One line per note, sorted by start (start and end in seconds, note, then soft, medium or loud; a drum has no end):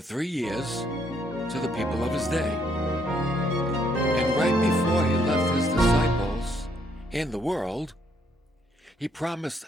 0.43 0.82 A#1 soft
0.43 1.78 A#2 soft
0.43 0.84 F3 soft
0.43 0.59 F3 soft
0.43 0.67 F3 soft
0.43 0.85 F3 soft
0.43 0.58 C#4 soft
0.43 0.59 A#4 soft
0.43 0.85 C#5 soft
0.43 1.33 C#5 soft
0.43 0.85 F5 medium
0.55 1.78 F3 soft
0.65 1.32 D#3 soft
0.65 1.08 A#3 soft
0.65 1.64 C#4 soft
0.65 1.09 F4 soft
0.65 1.09 A#4 soft
0.65 1.09 C#5 soft
0.78 1.54 F4 soft
0.87 1.27 A#1 soft
0.87 1.10 C#4 soft
0.87 1.34 A#4 soft
0.87 1.78 A#4 soft
0.87 1.10 C#6 medium
1.00 1.43 C#5 soft
1.10 1.53 A#3 soft
1.10 1.30 A#3 medium
1.10 1.30 A#3 soft
1.10 1.53 F4 soft
1.10 1.53 A#4 soft
1.10 1.53 C#5 soft
1.10 1.32 F5 soft
1.10 1.19 A#5 medium
1.22 1.78 A#5 soft
1.31 1.71 A#1 soft
1.31 1.42 C#3 soft
1.31 1.75 A#3 medium
1.31 1.76 A#4 soft
1.31 1.77 C#5 soft
1.31 1.79 F5 soft
1.31 1.76 A#5 medium
1.44 1.79 C#5 soft
1.54 1.78 D#3 soft
1.54 1.76 A#3 soft
1.54 1.76 F4 soft
1.54 1.78 F4 soft
1.54 1.76 A#4 soft
1.54 1.76 C#5 soft
1.65 1.78 C#4 soft
1.75 2.15 D#2 medium
1.75 1.92 D#3 soft
1.75 3.09 D#3 soft
1.75 2.65 F3 soft
1.75 1.98 G#3 medium
1.75 1.91 C4 soft
1.75 1.98 C4 soft
1.75 1.98 D#4 soft
1.75 1.97 F#4 soft
1.75 1.98 C5 soft
1.75 1.92 C5 soft
1.75 2.22 C5 soft
1.75 2.63 D#5 medium
1.75 1.98 G#5 medium
1.88 3.09 C4 soft
1.98 2.41 F#3 medium
1.98 2.42 F#3 soft
1.98 2.40 C4 soft
1.98 2.19 D#4 soft
1.98 2.40 D#4 soft
1.98 2.41 F#4 soft
1.98 2.41 C5 soft
1.98 2.41 F#5 medium
2.09 2.85 C5 soft
2.19 2.58 D#2 medium
2.19 2.96 D#4 soft
2.19 3.96 D#5 medium
2.31 2.52 D#5 soft
2.40 2.51 G#3 medium
2.40 2.50 G#3 medium
2.40 2.84 C4 soft
2.40 2.84 D#4 soft
2.40 2.83 F#4 medium
2.40 2.83 C5 soft
2.40 2.62 G#5 medium
2.40 2.63 C6 soft
2.53 2.74 D#5 soft
2.62 3.01 D#2 medium
2.62 2.85 D#3 medium
2.62 3.05 F#3 medium
2.62 3.06 F#3 medium
2.62 3.08 C5 medium
2.62 3.06 F#5 medium
2.62 3.09 C6 soft
2.75 3.09 D#5 soft
2.84 2.95 D#3 medium
2.84 3.07 C4 soft
2.84 3.07 D#4 soft
2.84 3.06 F#4 medium
2.84 3.06 C5 medium
2.84 3.09 C5 soft
2.97 3.09 D#4 soft
3.06 3.45 C#2 medium
3.06 3.97 C#3 medium
3.06 3.22 F3 medium
3.06 3.50 F3 medium
3.06 3.51 F3 medium
3.06 3.22 C#4 medium
3.06 3.22 A#4 medium
3.06 3.50 C#5 medium
3.06 3.50 F5 medium
3.19 3.97 A#3 soft
3.28 3.71 A#3 medium
3.28 3.97 C#4 soft
3.28 3.71 F4 medium
3.28 3.72 A#4 medium
3.28 3.72 C#5 medium
3.41 3.97 F4 medium
3.50 3.90 C#2 medium
3.50 3.96 F3 medium
3.50 3.73 C#4 medium
3.50 4.42 A#4 medium
3.50 3.97 A#4 medium
3.50 3.58 C#6 medium
3.62 3.97 C#5 medium
3.72 3.94 A#3 medium
3.72 3.94 F4 medium
3.72 3.95 A#4 medium
3.72 3.95 C#5 medium
3.72 3.97 F5 medium
3.72 3.81 A#5 medium
3.84 3.97 A#5 medium
3.94 4.34 D#2 medium
3.94 4.41 D#3 medium
3.94 4.11 F#3 medium
3.94 4.19 G#3 medium
3.94 4.38 C4 loud
3.94 4.38 C4 medium
3.94 4.10 C4 medium
3.94 4.15 C4 soft
3.94 4.15 D#4 medium
3.94 4.15 F#4 medium
3.94 4.38 C5 medium
3.94 4.10 C5 medium
3.94 4.15 C5 medium
3.94 4.39 C6 loud
4.06 4.60 D#4 medium
4.16 4.41 F#3 medium
4.16 4.49 C4 medium
4.16 4.39 C4 medium
4.16 4.39 D#4 medium
4.16 4.39 F#4 medium
4.16 4.39 C5 medium
4.28 4.41 F#4 medium
4.38 4.79 F2 loud
4.38 4.55 D#3 medium
4.38 7.20 F3 medium
4.38 4.63 F3 medium
4.38 4.84 A3 medium
4.38 4.55 C4 medium
4.38 4.84 A4 medium
4.38 4.86 C5 medium
4.38 4.55 C5 medium
4.38 4.83 A5 loud
4.50 5.79 C4 medium
4.61 4.86 D#3 medium
4.61 5.07 C4 medium
4.61 4.83 D#4 medium
4.61 5.07 D#4 medium
4.61 5.06 F4 medium
4.61 5.06 C5 medium
4.73 5.53 C5 medium
4.84 5.25 F2 medium
4.84 5.08 C3 medium
4.84 5.30 A3 medium
4.84 5.64 D#4 medium
4.84 5.30 C5 medium
4.84 5.30 D#5 medium
4.84 5.30 A5 loud
4.96 5.18 D#5 medium
5.07 5.32 F3 medium
5.07 5.53 C4 medium
5.07 5.53 D#4 medium
5.07 5.53 F4 medium
5.07 5.53 C5 medium
5.07 5.29 C6 medium
5.19 5.41 D#5 medium
5.29 5.72 F2 medium
5.29 5.54 D#3 medium
5.29 5.78 C4 medium
5.29 5.54 A4 medium
5.29 5.54 D#5 medium
5.29 5.76 C6 loud
5.29 5.80 C6 medium
5.42 5.80 D#5 medium
5.54 5.78 C4 medium
5.54 5.78 D#4 medium
5.54 5.76 F4 medium
5.54 5.80 C5 medium
5.54 5.78 C5 medium
5.66 5.80 D#4 medium
5.73 6.04 A#2 medium
5.73 6.04 A#3 medium
5.73 6.04 C#4 medium
5.77 6.04 A#1 loud
5.77 5.98 F3 medium
5.77 6.04 A#3 medium
5.77 5.98 A#3 medium
5.77 6.04 A#3 medium
5.77 5.97 C#4 medium
5.77 6.04 F4 medium
5.77 5.98 A#4 medium
5.77 6.04 A#4 medium
5.77 6.04 C#5 medium
5.77 5.97 F5 medium
5.77 6.04 A#5 loud
5.77 6.04 C#6 medium
5.77 concert bass drum medium
5.77 crash medium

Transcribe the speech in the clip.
three years to the people of his day. And right before he left his disciples in the world, he promised